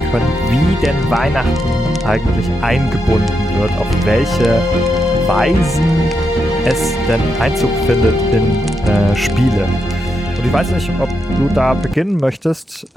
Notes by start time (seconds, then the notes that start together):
Already playing: D#1 F3 F4 G4 A#4 F5 G5 A#5
0.00 D#2 F3 D#4 F4
0.20 D#2 F3 C4 D#4 F4 C5
0.41 D#2 F3 G3 F4
0.60 D#2 D#3 F3 F4 G4 G5, taiko
0.82 D#2 F3 G3 F4
1.02 D#2 D#3 F3 A#3 F4, taiko mid
1.23 D#2 F3 D#4 F4, taiko mid
1.43 D#2 D#3 F3 F4 C5 C6, taiko
1.64 D#2 F3 G3 F4
1.85 D#2 D#3 F3 A#3 F4
2.05 D#2 D#3 F3 A#3 F4 A#4 A#5
2.25 F1 F2 F3 F4 G#4 A#4 C5 F5 G#5, taiko
2.46 F2 F3 F4
2.66 F1 F2 F3 G#3 F4
2.87 F2 F3 G#3 F4
3.08 F1 F2 F3 F4
3.29 F2 F3 F4
3.48 F1 F2 F3 F4
3.69 F2 F3 G#3 F4
3.89 F1 F2 F3 D#4 F4 C5 D#5 C6, taiko
4.10 F2 F3 G#3 F4
4.31 F1 F2 F3 C4 F4 C5
4.50 F2 F3 F4
4.71 F1 F2 F3 F4, taiko
4.92 F2 F3 G#3 F4
5.12 F1 F2 F3 C4 F4
5.33 F2 F3 C4 F4
5.53 D#1 D#2 D#3 F3 G3 F4 A#4 F5 G5 A#5, taiko
5.74 D#2 F3 D#4 F4
5.95 D#2 F3 G3 F4
6.15 D#2 F3 G3 F4
6.36 D#2 D#3 F3 F4
6.57 D#2 F3 D#4 F4
6.77 D#2 F3 D#4 F4
6.98 D#2 F3 G3 F4
7.18 D#2 D#3 F3 F4 G4 D#5 G5, taiko
7.39 D#2 F3 G3 F4
7.59 D#2 D#3 F3 A#3 F4
7.80 D#2 F3 D#4 F4
8.00 D#2 D#3 F3 F4, taiko
8.21 D#2 F3 G3 F4
8.41 D#2 D#3 F3 A#3 F4
8.62 D#2 D#3 F3 A#3 F4
8.82 F1 F2 F3 G#3 F4 G4 C5 F5 G5 G#5, taiko
9.03 F2 F3 F4
9.24 F1 F2 F3 G#3 F4
9.44 F2 F3 G#3 F4
9.64 F1 F2 F3 F4 F5
9.85 F2 F3 F4
10.06 F1 F2 F3 F4
10.26 F2 F3 G#3 F4
10.46 F1 F2 F3 F4, taiko
10.67 F2 F3 G#3 F4
10.88 F1 F2 F3 C4 F4
11.09 F2 F3 F4
11.29 F1 F2 F3 F4, taiko high
11.50 F2 F3 G#3 F4, taiko high
11.70 F1 F2 F3 C4 F4, taiko high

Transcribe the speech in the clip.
können, wie denn Weihnachten eigentlich eingebunden wird, auf welche Weisen es denn Einzug findet in äh, Spiele. Und ich weiß nicht, ob du da beginnen möchtest.